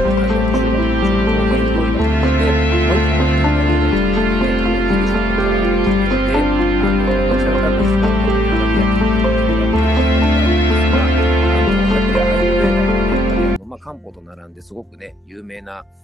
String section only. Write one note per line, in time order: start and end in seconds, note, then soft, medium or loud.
0.04 1.97 A3 medium
0.04 1.97 C4 medium
0.04 1.97 G4 medium
1.99 3.91 D3 medium
1.99 5.83 A3 medium
1.99 3.91 C4 medium
1.99 7.76 F4 medium
1.99 3.91 E5 medium
3.93 7.76 G3 medium
5.85 11.62 C4 medium
7.80 13.56 A3 medium
7.80 9.71 G4 medium
9.72 11.65 D3 medium
9.72 13.56 F4 medium
9.72 11.65 E5 medium
11.67 13.56 G3 medium